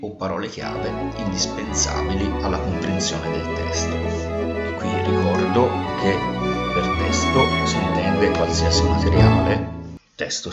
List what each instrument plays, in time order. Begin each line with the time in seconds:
0.60 double bass section A1, viola section A3 E4, cello section F#4, violin section C#5 E5 F#5
0.73 viola section C#4, violin section A4 C#5
0.86 viola section A3 E4, violin section C#5 E5 G#5
0.99 viola section C#4, violin section A4 C#5
1.12 viola section A3 E4, cello section E4, violin section C#5 E5
1.25 viola section C#4, violin section A4 C#5
1.39 viola section A3 E4, cello section F#4, violin section C#5 E5 A5
1.52 viola section C#4, violin section A4 C#5
1.65 double bass section D2, viola section D4 F#4, cello section G#4, violin section D5 B5
1.79 viola section B3 D4, violin section B4 F#5
1.92 viola section D4 F#4, cello section F#4, violin section D5
2.05 viola section B3 D4, violin section B4 F#5
2.18 viola section D4 F#4, violin section D5 A5
2.31 viola section B3 D4, violin section B4 F#5
2.44 viola section D4 F#4, violin section D5
2.57 viola section B3 D4, violin section B4 F#5
2.70 timpani E2, double bass section E2, viola section G#3 G#4, cello section E4, violin section D5 E5 G#5
2.84 viola section B3 E4, violin section B4 E5
2.97 viola section G#3 G#4, cello section G#4, violin section D5 E5
3.10 viola section B3 E4, violin section B4 E5
3.23 viola section G#3 G#4, cello section B4, violin section D5 E5
3.37 viola section B3 E4, violin section B4 E5
3.49 viola section G#3 G#4, violin section D5 E5
3.62 viola section B3 E4, violin section B4 E5
3.76 viola section G#3 G#4, cello section G#4, violin section D5 E5
3.88 viola section B3 E4, violin section B4 E5
4.02 viola section G#3 G#4, cello section A4, violin section D5 E5
4.15 viola section B3 E4, violin section B4 E5
4.28 viola section G#3 G#4, cello section G#4, violin section D5 E5
4.41 viola section B3 E4, violin section B4 E5
4.53 viola section G#3 G#4, cello section B4, violin section D5 E5
4.68 viola section B3 E4, violin section B4 E5
4.80 double bass section F#2, viola section A3 F#4, violin section F#4 C#5 F#5, cello section A4
4.93 viola section F#3 C#4, violin section A4 F#5
5.06 viola section A3 F#4, violin section F#4 C#5 G#5
5.20 viola section F#3 C#4, violin section A4 F#5
5.32 viola section A3 F#4, violin section F#4 C#5, cello section G#4
5.46 viola section F#3 C#4, violin section A4 F#5
5.59 viola section A3 F#4, violin section F#4 C#5 A5
5.73 viola section F#3 C#4, violin section A4 F#5
5.86 double bass section B1, viola section D3 F#4, cello section F#4, violin section D5 B5
6.00 viola section F#3 D4, violin section B4 F#5
6.13 viola section D3 F#4, cello section E4, violin section D5
6.26 viola section F#3 D4, violin section B4 F#5
6.40 viola section D3 F#4, cello section F#4, violin section D5 D6
6.53 viola section F#3 D4, violin section B4 F#5
6.67 viola section D3 F#4, violin section D5
6.80 viola section F#3 D4, violin section B4 F#5
6.94 timpani E2, double bass section E2, viola section C#4 E4, violin section C#5 E5 C#6
7.07 viola section A3 C#4, violin section A4 C#5
7.20 viola section C#4 E4, violin section C#5 E5
7.34 viola section A3 C#4, violin section A4 C#5
7.48 viola section C#4 E4, violin section C#5 E5
7.61 viola section A3 C#4, violin section A4 C#5
7.74 viola section C#4 E4, violin section C#5 E5 A5
7.89 viola section A3 C#4, violin section A4 C#5
8.01 timpani E2, viola section B3 E4, violin section G#4 E5 G#5, cello section G#4
8.12 timpani E2, violin section D5
8.16 timpani E2, viola section D4 G#4, violin section B4
8.27 timpani E2, violin section G#4 E5
8.32 timpani E2, viola section B3 E4
8.42 timpani E2, viola section D4 G#4, violin section B4 D5
8.50 timpani E2
8.58 timpani E2, viola section B3 E4, violin section G#4 E5 B5, cello section G#4
8.66 timpani E2
8.71 timpani E2, viola section D4 G#4, violin section B4 D5
8.83 timpani E2, violin section G#4 E5
8.87 timpani E2, viola section B3 E4
8.98 timpani E2, viola section D4, violin section B4 D5
9.03 timpani E2, viola section G#4
9.14 double bass section A1, timpani A2, cello section A2, viola section C#4 E4, violin section A4 E5 A5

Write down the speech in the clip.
o parole chiave indispensabili alla comprensione del testo. E qui ricordo che per testo si intende qualsiasi materiale, testo